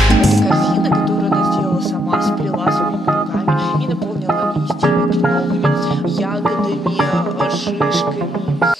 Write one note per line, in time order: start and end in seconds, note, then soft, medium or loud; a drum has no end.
0.00 0.14 G#1 loud
0.00 0.10 G4 medium
0.00 0.10 G#4 medium
0.00 0.11 C5 medium
0.10 0.47 G#3 medium
0.10 0.47 A#3 medium
0.10 0.48 C4 medium
0.10 0.48 D#4 medium
0.10 0.48 G5 loud
0.10 closed hi-hat soft
0.24 0.41 G#2 loud
0.24 muted clean electric guitar stroke soft
0.24 open hi-hat loud
0.24 low conga medium
0.38 closed hi-hat medium
0.49 0.59 D#3 loud
0.49 4.79 F3 medium
0.49 4.80 G#3 medium
0.49 4.80 C4 medium
0.49 4.80 D#4 medium
0.49 0.71 F4 medium
0.49 0.71 G#4 medium
0.49 0.71 D#5 loud
0.49 4.80 G5 medium
0.64 0.70 F3 medium
0.77 0.81 G#3 medium
0.91 0.95 D#3 medium
0.91 1.05 F4 medium
0.91 1.05 G#4 medium
0.91 1.05 D#5 medium
1.04 1.10 F3 medium
1.18 1.24 G#3 medium
1.18 muted clean electric guitar stroke soft
1.31 1.40 D#3 loud
1.31 1.59 F4 medium
1.31 1.59 G#4 medium
1.31 1.59 D#5 medium
1.45 1.51 F3 medium
1.58 1.67 D#3 medium
1.72 1.78 F3 medium
1.85 1.89 G#3 medium
1.85 muted clean electric guitar stroke soft
1.99 2.03 D#3 medium
2.12 2.19 F3 medium
2.12 2.33 F4 medium
2.12 2.33 G#4 medium
2.12 2.33 D#5 medium
2.26 2.32 G#3 loud
2.40 2.49 D#3 loud
2.53 2.59 F3 medium
2.53 muted clean electric guitar stroke loud
2.66 2.76 D#3 medium
2.66 2.87 F4 loud
2.66 2.87 G#4 medium
2.66 2.87 D#5 loud
2.80 2.86 F3 medium
2.94 2.97 G#3 loud
3.07 3.11 D#3 medium
3.07 3.21 F4 medium
3.07 3.21 G#4 medium
3.07 3.21 D#5 medium
3.21 3.27 F3 medium
3.34 3.40 G#3 medium
3.34 muted clean electric guitar stroke soft
3.48 3.57 D#3 medium
3.48 3.75 F4 medium
3.48 3.75 G#4 medium
3.48 3.75 C5 medium
3.61 3.67 F3 medium
3.74 3.84 D#3 medium
3.88 3.94 F3 loud
4.02 4.05 G#3 medium
4.02 muted clean electric guitar stroke soft
4.15 4.19 D#3 medium
4.29 4.35 F3 medium
4.29 4.49 F4 medium
4.29 4.50 G#4 medium
4.29 4.50 D#5 medium
4.43 4.48 G#3 loud
4.56 4.65 D#3 loud
4.70 4.75 F3 medium
4.70 muted clean electric guitar stroke loud
4.82 4.92 D3 loud
4.82 8.74 F3 medium
4.82 8.74 A#3 medium
4.82 8.74 C4 medium
4.82 8.74 D4 medium
4.82 5.04 G#4 loud
4.82 8.74 G#4 medium
4.82 5.04 A#4 medium
4.82 5.04 D5 loud
4.96 5.02 F3 medium
5.10 5.14 G#3 medium
5.23 5.27 D3 medium
5.23 5.37 G#4 medium
5.23 5.37 A#4 medium
5.23 5.37 F5 medium
5.37 5.43 F3 medium
5.50 5.56 G#3 medium
5.50 muted clean electric guitar stroke soft
5.64 5.73 D3 loud
5.64 5.91 G#4 medium
5.64 5.91 A#4 medium
5.64 5.91 D5 medium
5.77 5.83 F3 medium
5.91 6.00 D3 medium
6.04 6.10 F3 medium
6.18 6.22 G#3 medium
6.18 muted clean electric guitar stroke soft
6.31 6.35 D3 medium
6.45 6.51 F3 medium
6.45 6.66 G#4 medium
6.45 6.66 A#4 medium
6.45 6.66 D5 medium
6.59 6.65 G#3 medium
6.72 6.81 D3 medium
6.86 6.92 F3 medium
6.86 muted clean electric guitar stroke loud
6.99 7.08 D3 loud
6.99 7.20 G#4 loud
6.99 7.20 A#4 medium
6.99 7.20 D5 loud
7.13 7.19 F3 medium
7.26 7.30 G#3 medium
7.40 7.44 D3 medium
7.40 7.54 G#4 medium
7.40 7.54 A#4 medium
7.40 7.54 D5 medium
7.53 7.59 F3 medium
7.67 7.73 G#3 medium
7.67 muted clean electric guitar stroke soft
7.80 7.89 D3 medium
7.80 8.08 G#4 medium
7.80 8.08 A#4 medium
7.80 8.08 D5 medium
7.94 8.00 F3 medium
8.07 8.16 D3 medium
8.21 8.27 F3 loud
8.35 8.38 G#3 medium
8.35 muted clean electric guitar stroke soft
8.48 8.52 D3 medium
8.62 8.67 F3 medium
8.62 8.74 G#4 medium
8.62 8.74 A#4 medium
8.62 8.74 F5 medium